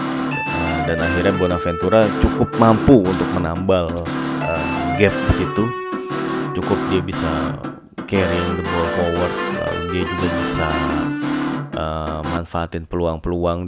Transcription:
Already playing: D3 F#3 C4 E4
0.29 A5, muted overdriven electric guitar stroke
0.46 D3 F#3 C4 E4
0.67 F5
0.81 D5, muted overdriven electric guitar stroke
0.98 D3 F#3 C4 E4 C5
1.18 A4
1.32 A4, muted overdriven electric guitar stroke
1.50 muted overdriven electric guitar stroke
1.83 muted overdriven electric guitar stroke
2.01 D3 F#3 C4 E4
2.35 muted overdriven electric guitar stroke
2.53 D3 F#3 C4 E4
2.88 muted overdriven electric guitar stroke
3.05 D3 F#3 C4 E4
3.38 muted overdriven electric guitar stroke
3.56 muted overdriven electric guitar stroke
3.89 muted overdriven electric guitar stroke
4.06 D3 F#3 C4 E4
4.39 A5, muted overdriven electric guitar stroke
4.55 D3 F#3 C4 E4
4.77 F5
4.89 muted overdriven electric guitar stroke
4.95 D5
5.08 D3 F#3 C4 E4
5.12 C5
5.29 A4
5.41 F#4, muted overdriven electric guitar stroke
5.58 muted overdriven electric guitar stroke
5.92 muted overdriven electric guitar stroke
6.10 D3 F#3 C4 E4
6.44 muted overdriven electric guitar stroke
6.62 D3 F#3 C4 E4
6.95 muted overdriven electric guitar stroke
7.12 D3 F#3 C4 E4
7.47 muted overdriven electric guitar stroke
7.64 muted overdriven electric guitar stroke
7.98 muted overdriven electric guitar stroke
8.14 G3 B3 F4 A4
8.19 D5
8.34 A4
8.48 G4, muted overdriven electric guitar stroke
8.65 G3 B3 F4 A4
8.84 D5
8.99 muted overdriven electric guitar stroke
9.03 A4
9.16 G3 B3 F4 A4
9.21 G4
9.37 F4
9.49 muted overdriven electric guitar stroke
9.54 D5
9.67 muted overdriven electric guitar stroke
9.71 A4
9.89 G4
10.01 muted overdriven electric guitar stroke
10.06 F4
10.18 D3 F#3 C4 E4
10.22 D5
10.38 A4
10.52 F4, muted overdriven electric guitar stroke
10.69 D3 F#3 C4 E4 F4
10.90 D4
11.03 muted overdriven electric guitar stroke
11.22 D3 F#3 C4 E4
11.56 muted overdriven electric guitar stroke
11.73 muted overdriven electric guitar stroke
12.07 muted overdriven electric guitar stroke
12.24 D3 F#3 C4 E4

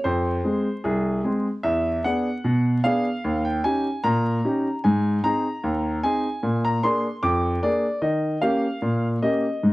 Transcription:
0.04 F2 C5
0.44 G#3 C4 G#4
0.84 C2 G#4
1.24 G#3 C4 G#4
1.63 E2 E5
2.04 B3 D4 G#4 F#5
2.44 B2
2.84 B3 D4 G#4 F5
3.24 D#2
3.45 G5
3.64 C#4 D#4 G4 G#5
4.04 A#2 A#5
4.45 C#4 D#4 G4
4.84 G#2 G#5
5.24 C4 D#4 G#4 A#5
5.64 D#2
6.03 C4 D#4 G#4 G#5
6.43 A#2
6.65 A#5
6.83 A#3 D4 G#4 C6
7.23 F2 D6
7.63 A#3 D4 G#4 D5
8.02 D#3 D#5
8.41 A#3 C#4 G4 F5
8.82 A#2
9.22 A#3 C#4 G4 D#5
9.63 G#2

